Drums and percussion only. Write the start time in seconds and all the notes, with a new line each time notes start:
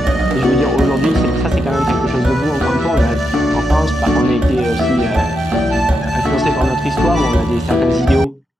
0.06 bombo low, cowbell, high timbale, long guiro
0.19 high timbale
0.25 low conga
0.31 high timbale
0.42 bombo rim, high conga, short guiro
0.60 short guiro
0.78 bombo low, bombo rim, cowbell, high conga, low timbale, long guiro
0.97 high conga
1.04 low timbale
1.15 bombo low, bombo rim, low conga, short guiro
1.28 low timbale
1.33 low conga, short guiro
1.41 low timbale
1.52 bombo low, cowbell, long guiro
1.87 bombo rim, high conga, short guiro
2.07 short guiro
2.24 bombo low, cowbell, long guiro
2.60 bombo rim, high conga, low timbale, short guiro
2.79 short guiro
2.97 bombo low, cowbell, long guiro
3.32 bombo rim, high conga, short guiro
3.51 short guiro
3.70 bombo low, bombo rim, cowbell, long guiro
3.88 high conga
4.06 bombo low, bombo rim, high conga, low conga, short guiro
4.25 short guiro
4.42 bombo low, cowbell, long guiro
4.79 bombo rim, high conga, short guiro
4.97 short guiro
5.15 bombo low, bombo rim, cowbell, long guiro
5.51 bombo rim, high conga, low timbale, short guiro
5.70 short guiro
5.89 bombo low, cowbell, long guiro
6.25 bombo rim, high conga, short guiro
6.44 short guiro
6.61 bombo low, bombo rim, cowbell, long guiro
6.97 bombo rim, high conga, low conga, short guiro
7.17 short guiro
7.33 bombo low, cowbell, long guiro
7.71 bombo rim, high conga, short guiro
7.90 short guiro
8.07 bombo low, bombo rim, cowbell, long guiro